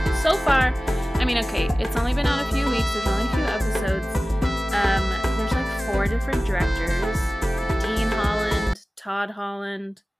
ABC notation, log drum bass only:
X:1
M:4/4
L:1/16
Q:"Swing 16ths" 1/4=110
K:Am
V:1 name="Log drum bass" clef=bass
F,,,3 F,,,3 F,,,2 G,,,3 F,,, G,,,2 F,,, F,,, | A,,,2 A,,,4 A,,,3 z G,,,2 A,,,2 A,,, G,,, | A,,,3 A,,,3 A,,,2 A,,,3 G,,, A,,,2 F,,, F,,, | F,,,2 F,,,4 F,,,3 z G,,,2 A,,,2 A,,, G,,, |]